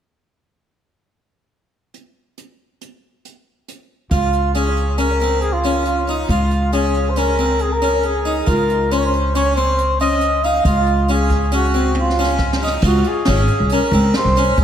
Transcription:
1.94 closed hi-hat
2.38 closed hi-hat
2.81 closed hi-hat
3.25 closed hi-hat
3.68 closed hi-hat
4.11 upright bass C#2, harpsichord F4, trumpet F4, kick, closed hi-hat
4.33 closed hi-hat
4.54 harpsichord C#4, trumpet G#4, closed hi-hat
4.76 closed hi-hat
4.98 harpsichord C#4, trumpet A#4, closed hi-hat
5.19 harpsichord C4, closed hi-hat
5.41 trumpet G#4, closed hi-hat
5.53 trumpet F4
5.63 harpsichord C#4, closed hi-hat
5.85 trumpet F4, closed hi-hat
6.07 harpsichord D#4, closed hi-hat
6.29 upright bass C#2, trumpet F4, harpsichord F4, kick, closed hi-hat
6.51 closed hi-hat
6.72 harpsichord C#4, trumpet G#4, closed hi-hat
6.94 closed hi-hat
7.10 trumpet C5
7.16 harpsichord C#4, trumpet A#4, closed hi-hat
7.37 harpsichord C4, closed hi-hat
7.59 trumpet G#4, closed hi-hat
7.72 trumpet A#4
7.81 harpsichord C#4, closed hi-hat
8.03 trumpet G#4, closed hi-hat
8.25 harpsichord D#4, closed hi-hat
8.46 upright bass C#2, harpsichord F4, trumpet A#4, kick, closed hi-hat
8.69 closed hi-hat
8.91 harpsichord C#4, trumpet C5, closed hi-hat
8.98 trumpet C#5
9.05 trumpet C5
9.13 closed hi-hat
9.35 harpsichord C#4, trumpet C#5, closed hi-hat
9.56 harpsichord C4, trumpet C5, closed hi-hat
9.78 closed hi-hat
9.99 harpsichord C#4, trumpet D#5, closed hi-hat
10.21 closed hi-hat
10.44 harpsichord D#4, trumpet F5, closed hi-hat
10.65 upright bass C#2, harpsichord F4, trumpet F4, kick, closed hi-hat
10.86 closed hi-hat
11.08 harpsichord C#4, trumpet G#4, closed hi-hat
11.30 kick, closed hi-hat
11.51 harpsichord C#4, trumpet F#4, closed hi-hat
11.73 harpsichord C4, closed hi-hat
11.95 high tom
12.00 trumpet F4
12.10 snare
12.19 harpsichord C#4
12.24 snare
12.38 kick, snare
12.53 snare
12.63 harpsichord D#4
12.67 snare
12.82 upright bass C#2, harpsichord F4, kick, crash
12.87 trumpet F#4
13.04 closed hi-hat
13.08 trumpet G#4
13.25 upright bass G#1, harpsichord C#4, snare, closed hi-hat
13.48 closed hi-hat
13.60 upright bass C2
13.69 harpsichord C#4, trumpet A#4, closed hi-hat
13.91 upright bass C#2, harpsichord C4, closed hi-hat
14.14 trumpet C5, snare, closed hi-hat
14.24 upright bass C2
14.35 harpsichord C#4, snare, closed hi-hat
14.57 upright bass C#2, trumpet G#4, kick, closed hi-hat

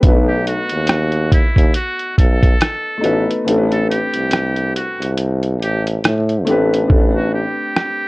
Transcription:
0.02 tuba B1, felt piano A3 B3 D4, kick, closed hi-hat
0.08 felt piano F#4 B4
0.12 felt piano D#4
0.28 muted trumpet G4
0.47 muted trumpet F#4, closed hi-hat
0.69 tuba D#2, closed hi-hat
0.87 cross-stick, closed hi-hat
1.12 closed hi-hat
1.32 muted trumpet E4, kick, closed hi-hat
1.56 tuba D#2, kick, closed hi-hat
1.74 muted trumpet F#4, closed hi-hat
1.99 closed hi-hat
2.18 tuba B1, muted trumpet A4, kick, closed hi-hat
2.43 kick, closed hi-hat
2.61 cross-stick, closed hi-hat
2.98 felt piano A3 B3 D#4
3.03 tuba A1, felt piano F#4 B4, closed hi-hat
3.30 closed hi-hat
3.44 tuba A1, felt piano A3 C4 D4, closed hi-hat
3.49 felt piano G4 A4
3.57 felt piano B4
3.72 muted trumpet A4, closed hi-hat
3.90 muted trumpet G4, closed hi-hat
4.14 tuba C2, closed hi-hat
4.31 cross-stick, closed hi-hat
4.56 closed hi-hat
4.76 muted trumpet F#4, closed hi-hat
5.00 tuba C2, closed hi-hat
5.18 closed hi-hat
5.43 closed hi-hat
5.62 tuba A1, muted trumpet G4, closed hi-hat
5.87 closed hi-hat
6.04 tuba A2, cross-stick, closed hi-hat
6.29 closed hi-hat
6.45 tuba A1, felt piano A3 C4 D4, closed hi-hat
6.49 felt piano G4 B4
6.74 closed hi-hat
6.84 felt piano A3 C4 D4
6.89 tuba A1, felt piano G4 A4, kick
6.97 felt piano B4
7.15 muted trumpet F#4
7.34 muted trumpet G4
7.76 cross-stick

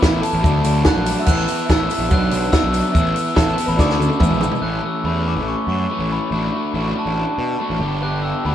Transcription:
Already playing: synth bell B4, glockenspiel B5
0.01 picked electric bass A1, overdriven electric guitar E3 B3 E4, kick, snare, shaker
0.21 overdriven electric guitar B3 E4, synth bell A4, glockenspiel A5, open hi-hat, shaker
0.33 picked electric bass A1
0.43 picked electric bass D2, overdriven electric guitar F#3 A3 D4, kick, shaker
0.64 picked electric bass D2, open hi-hat, shaker
0.75 shaker
0.83 overdriven electric guitar F#3 A3, synth bell F#5, glockenspiel F#6, kick, snare, shaker
0.87 overdriven electric guitar D4
0.95 picked electric bass A#1
1.06 overdriven electric guitar A3 D4, open hi-hat, shaker
1.17 synth bell E5, shaker
1.22 glockenspiel E6
1.26 picked electric bass A1, overdriven electric guitar E3 B3 E4, synth bell F#5, glockenspiel F#6, kick, crash, shaker
1.47 open hi-hat, shaker
1.58 shaker
1.66 picked electric bass A1, overdriven electric guitar E3 B3, synth bell E5, kick, shaker
1.70 overdriven electric guitar E4, glockenspiel E6, snare
1.89 overdriven electric guitar B3 E4, open hi-hat, shaker
1.99 picked electric bass A#1
2.09 picked electric bass B1, overdriven electric guitar F#3 B3 D4, synth bell F#5, glockenspiel F#6, kick, shaker
2.31 picked electric bass B1, open hi-hat, shaker
2.44 shaker
2.51 overdriven electric guitar F#3 B3 D4, synth bell E5, glockenspiel E6, kick, snare, shaker
2.64 picked electric bass B1
2.72 overdriven electric guitar B3 D4, open hi-hat, shaker
2.85 shaker
2.93 picked electric bass A1, overdriven electric guitar E3 B3 E4, synth bell E5, glockenspiel E6, kick, shaker
3.06 shaker
3.16 open hi-hat, shaker
3.35 picked electric bass A1, overdriven electric guitar E3 B3 E4, synth bell A4, glockenspiel A5, kick, snare, shaker
3.49 shaker
3.56 overdriven electric guitar B3 E4, open hi-hat, shaker
3.66 picked electric bass A1, synth bell B4, glockenspiel B5
3.70 shaker
3.76 picked electric bass D2, overdriven electric guitar F#3 A3 D4, synth bell D5, glockenspiel D6, kick, snare, shaker
3.80 overdriven electric guitar A4
3.90 snare
3.99 picked electric bass D2, high tom, shaker
4.09 high tom, shaker
4.19 picked electric bass E2, overdriven electric guitar B3 E4 G#4, synth bell E5, glockenspiel E6, kick, mid tom, shaker
4.30 picked electric bass A#1, mid tom
4.34 shaker
4.39 overdriven electric guitar E4 G#4, floor tom, shaker
4.51 floor tom, shaker
4.61 picked electric bass A1, overdriven electric guitar E3 A3 C#4, glockenspiel F#6
4.82 overdriven electric guitar A3 C#4, glockenspiel E6
5.04 picked electric bass E2, overdriven electric guitar E3 A3 C#4, glockenspiel B5
5.26 overdriven electric guitar A3 C#4, glockenspiel D6
5.36 picked electric bass A1
5.48 glockenspiel C#6
5.67 picked electric bass F#2, glockenspiel C#6
5.89 overdriven electric guitar E3 A3 C#4, glockenspiel C#6
5.99 picked electric bass A1
6.10 overdriven electric guitar A3 C#4, glockenspiel B5
6.31 picked electric bass A1, overdriven electric guitar A3 D4 F#4, glockenspiel B5
6.53 overdriven electric guitar D4 F#4
6.74 picked electric bass A1, overdriven electric guitar A3 D4 F#4
6.96 overdriven electric guitar D4 F#4, glockenspiel A5
7.06 picked electric bass A1
7.38 picked electric bass B2
7.60 overdriven electric guitar A3 D4 F#4
7.70 picked electric bass A1
7.79 picked electric bass G1, overdriven electric guitar B3 D4 G4
8.01 overdriven electric guitar B3 D4 G4, glockenspiel F#6
8.22 overdriven electric guitar D4 G4, glockenspiel E6
8.45 picked electric bass D2, overdriven electric guitar B3 D4 G4, glockenspiel B5

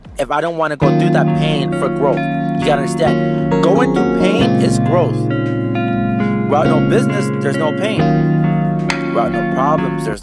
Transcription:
0.82 fm electric piano D#3 F#3 A#3 C#4 F4, clean electric guitar D#3 F4
1.28 clean electric guitar F#3
1.73 clean electric guitar C#4
2.17 clean electric guitar F4
2.62 clean electric guitar F#3
3.06 fm electric piano D#3 F#3 A#3 C#4 F4, clean electric guitar C#4
3.51 clean electric guitar F#3, fm electric piano C#4 A#4
3.75 fm electric piano C4 G#4
3.96 fm electric piano A#3 F#4, clean electric guitar C#4
4.20 fm electric piano F#3 D#4
4.39 clean electric guitar A#2 F4, fm electric piano C#3 G#3 A#3 C4 F4
4.86 clean electric guitar G#3
5.31 clean electric guitar C#4
5.75 clean electric guitar F4
6.20 clean electric guitar G#3
6.64 fm electric piano C#3 G#3 A#3 C4 F4, clean electric guitar C#4
7.10 clean electric guitar G#3
7.54 clean electric guitar C#4
7.98 fm electric piano D#3 F#3 A#3 C#4 F4, clean electric guitar D#3 F4
8.44 clean electric guitar F#3
8.89 clean electric guitar C#4, finger snap
9.34 clean electric guitar F4
9.78 clean electric guitar F#3

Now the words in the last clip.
if I don't want to go through that pain for growth? You gotta understand. Going through pain is growth. Without no business, there's no pain. Without no problems, there's